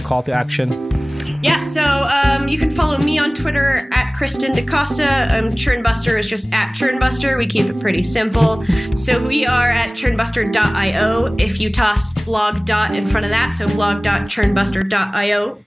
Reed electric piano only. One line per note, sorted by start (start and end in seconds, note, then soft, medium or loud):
0.70 1.30 C4 medium
0.70 1.30 E4 medium
0.70 1.30 G4 medium
1.46 2.06 C4 medium
1.46 2.06 E4 medium
1.46 2.06 F4 medium
2.23 2.53 B3 medium
2.23 2.53 C4 medium
2.23 2.53 G4 medium
2.60 2.91 B3 medium
2.60 2.91 C4 medium
2.60 2.91 G4 medium
2.98 4.02 B3 medium
2.98 4.02 C4 medium
2.98 4.02 G4 medium
4.34 4.78 B3 medium
4.34 4.78 C4 medium
4.34 4.78 G4 medium
4.90 6.08 B3 medium
4.90 6.08 C4 medium
4.90 6.08 G4 medium
6.81 7.40 B3 medium
6.81 7.40 C4 medium
6.81 7.40 G4 medium
7.57 8.16 B3 medium
7.57 8.16 C4 medium
7.57 8.17 G4 medium
8.32 8.62 A3 medium
8.32 8.63 E4 medium
8.32 8.63 G4 medium
8.72 9.01 A3 medium
8.72 9.02 E4 medium
8.72 9.02 G4 medium
9.10 10.13 A3 medium
9.10 10.13 E4 medium
9.10 10.13 A4 medium
10.43 10.87 A3 medium
10.43 10.87 E4 medium
10.43 10.87 G4 medium
11.00 11.38 A3 medium
11.00 11.39 E4 medium
11.00 11.39 G4 medium
12.89 13.48 G#3 medium
12.89 13.49 D4 medium
12.89 13.49 G4 medium
13.65 14.25 G#3 medium
13.65 14.25 D4 medium
13.65 14.25 G#4 medium
14.43 14.72 B3 medium
14.43 14.72 C4 medium
14.43 14.72 G4 medium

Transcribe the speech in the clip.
call to action? Yeah, so um, you can follow me on Twitter at Kristen DeCosta. Um, Churnbuster is just at Churnbuster. We keep it pretty simple. so we are at churnbuster.io. If you toss blog dot in front of that, so blog.churnbuster.io,